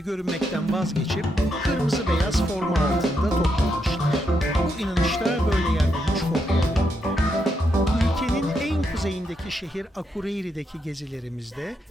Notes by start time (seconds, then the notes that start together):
0.28 snare
0.41 snare
0.55 high tom
0.69 high tom
0.82 mid tom
0.96 mid tom
1.10 floor tom
1.24 floor tom
1.37 D2 D3, muted overdriven electric guitar stroke, kick, closed hi-hat
1.51 C4 E4 F4 C5 D5, closed hi-hat
1.65 D3 F3 C4 E4, muted overdriven electric guitar stroke, kick, closed hi-hat
1.79 D3, muted overdriven electric guitar stroke, closed hi-hat
1.93 D2, muted overdriven electric guitar stroke, snare
2.07 D2 F3 C4 E4 F4 C5 D5, closed hi-hat
2.20 D3, muted overdriven electric guitar stroke, kick, closed hi-hat
2.34 D2 F3 C4 E4, muted overdriven electric guitar stroke, kick, snare, closed hi-hat
2.48 closed hi-hat
2.61 F3 C4 E4, muted overdriven electric guitar stroke
2.75 C2 D3 F4 C5 E5, kick, open hi-hat
2.90 F3 C4 E4, muted overdriven electric guitar stroke, snare, closed hi-hat
3.03 muted overdriven electric guitar stroke, snare
3.17 D2, muted overdriven electric guitar stroke
3.31 B1 F3 C4 E4, closed hi-hat
3.44 C2 F4 C5 E5, kick, closed hi-hat
3.58 D2 D3 F4 C5 D5, kick, closed hi-hat
3.72 C4 E4, muted overdriven electric guitar stroke, closed hi-hat
3.86 D3 F3 C4 E4, muted overdriven electric guitar stroke, kick, closed hi-hat
3.99 D3 F4 C5 D5, closed hi-hat
4.13 D2, muted overdriven electric guitar stroke, snare
4.27 D2 F3 C4 E4, muted overdriven electric guitar stroke
4.41 D3 F4 C5 D5, kick, closed hi-hat
4.55 D2 F3 C4 E4, muted overdriven electric guitar stroke, kick, snare, closed hi-hat
4.69 closed hi-hat
4.83 C2, muted overdriven electric guitar stroke
4.96 C2 F3 C4 E4 F4 C5 D5, kick, open hi-hat
5.11 muted overdriven electric guitar stroke, snare, closed hi-hat
5.25 D3, snare
5.38 D2 F3 C4 E4, muted overdriven electric guitar stroke, closed hi-hat
5.52 C2 C4 E4 F4 C5 D5, kick, closed hi-hat
5.65 D2, muted overdriven electric guitar stroke, closed hi-hat
5.80 E2 E3, muted overdriven electric guitar stroke, kick, closed hi-hat
5.93 B3 D4 E4 G4 D5, closed hi-hat
6.07 E3 G3 B3 D4, muted overdriven electric guitar stroke, kick, closed hi-hat
6.21 E3, muted overdriven electric guitar stroke, closed hi-hat
6.34 E2, muted overdriven electric guitar stroke, snare
6.48 E2 G3 B3 D4 E4 G4 D5, closed hi-hat
6.62 E3, muted overdriven electric guitar stroke, kick, closed hi-hat
6.76 E2 G3 B3 D4, muted overdriven electric guitar stroke, kick, closed hi-hat
6.90 closed hi-hat
7.03 D2 G3 B3 D4, muted overdriven electric guitar stroke, closed hi-hat
7.17 D2 E3 E4 G4 E5, kick, open hi-hat
7.31 G3 B3 D4, muted overdriven electric guitar stroke, snare, closed hi-hat
7.45 muted overdriven electric guitar stroke, snare
7.59 E2, muted overdriven electric guitar stroke, closed hi-hat
7.73 C2 G3 B3 D4, closed hi-hat
7.86 D2 E4 G4 E5, kick, closed hi-hat
8.00 E2 E3 E4 G4 D5, kick, closed hi-hat
8.14 B3 D4, muted overdriven electric guitar stroke
8.28 E3 G3 B3 D4, muted overdriven electric guitar stroke, kick, closed hi-hat
8.42 E3 E4 G4 D5, closed hi-hat
8.56 E2, muted overdriven electric guitar stroke, snare
8.70 E2 G3 B3 D4, muted overdriven electric guitar stroke
8.83 E3 E4 G4 D5, kick, closed hi-hat
8.97 E2 G3 B3 D4, muted overdriven electric guitar stroke, kick, snare, closed hi-hat
9.11 closed hi-hat
9.25 D2, muted overdriven electric guitar stroke, closed hi-hat
9.39 D2 G3 B3 D4 E4 G4 D5, kick, open hi-hat
9.53 muted overdriven electric guitar stroke, snare, closed hi-hat
9.66 B3 D4
9.80 E2 E3, muted overdriven electric guitar stroke
9.94 C2 B3 D4 E4 G4 D5, snare
10.08 D2, muted overdriven electric guitar stroke, snare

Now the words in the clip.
görünmekten vazgeçip kırmızı beyaz forma altında toplanmışlar. Bu inanışta böyle yer bulmuş folklorlerinde. Ülkenin en kuzeyindeki şehir Akureyri'deki gezilerimizde